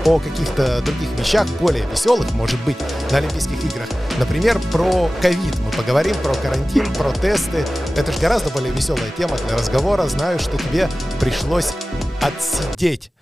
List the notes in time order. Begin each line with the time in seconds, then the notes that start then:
Already playing: G1 G3 E4 F#4 B4 D5
0.05 kick, closed hi-hat
0.16 F#1
0.37 closed hi-hat
0.46 E1, closed hi-hat
0.66 E1, kick, open hi-hat
0.77 B1
0.86 snare, clap, closed hi-hat
1.18 G1, closed hi-hat
1.27 closed hi-hat
1.38 E2, closed hi-hat
1.47 open hi-hat
1.67 A1 A3 C#4 C#5 E5, kick, closed hi-hat
1.99 closed hi-hat
2.08 closed hi-hat
2.19 A1
2.28 kick, closed hi-hat
2.49 snare, clap, closed hi-hat
2.80 C#2, closed hi-hat
2.89 closed hi-hat
3.00 closed hi-hat
3.09 open hi-hat
3.30 kick, closed hi-hat
3.41 B1
3.61 closed hi-hat
3.70 closed hi-hat
3.91 A1, kick, closed hi-hat
4.11 snare, clap, closed hi-hat
4.22 A1
4.42 closed hi-hat
4.51 closed hi-hat
4.62 closed hi-hat
4.72 open hi-hat
4.83 A1
4.92 A1, kick, closed hi-hat
5.23 closed hi-hat
5.32 closed hi-hat
5.43 A1
5.53 kick, closed hi-hat
5.73 snare, clap, closed hi-hat
6.04 C#2, closed hi-hat
6.14 closed hi-hat
6.24 closed hi-hat
6.34 open hi-hat
6.54 kick, closed hi-hat
6.65 B1
6.85 closed hi-hat
6.95 A1, closed hi-hat
7.15 kick, closed hi-hat
7.35 A1, snare, clap, closed hi-hat, swell
7.55 C#2
7.66 closed hi-hat
7.76 closed hi-hat
7.87 kick, closed hi-hat
7.96 open hi-hat
8.16 E1 G3 E4 F#4 B4, kick, closed hi-hat, crash
8.47 closed hi-hat
8.57 closed hi-hat
8.68 E1
8.77 kick, closed hi-hat
8.97 snare, clap, closed hi-hat
9.28 G1, closed hi-hat
9.38 closed hi-hat
9.49 closed hi-hat
9.58 open hi-hat
9.78 kick, closed hi-hat
9.89 F#1
10.09 closed hi-hat
10.19 closed hi-hat
10.39 E1, kick, closed hi-hat
10.59 snare, clap, closed hi-hat
10.70 E1
10.91 closed hi-hat
11.00 closed hi-hat
11.11 closed hi-hat
11.20 open hi-hat
11.31 E1
11.41 E1, kick, closed hi-hat
11.72 closed hi-hat
11.81 closed hi-hat
11.92 E1
12.01 kick, closed hi-hat
12.22 snare, clap, closed hi-hat
12.53 G1, closed hi-hat
12.62 closed hi-hat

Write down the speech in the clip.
о каких-то других вещах, более веселых, может быть, на Олимпийских играх. Например, про ковид. Мы поговорим про карантин, про тесты. Это же гораздо более веселая тема для разговора. Знаю, что тебе пришлось отсидеть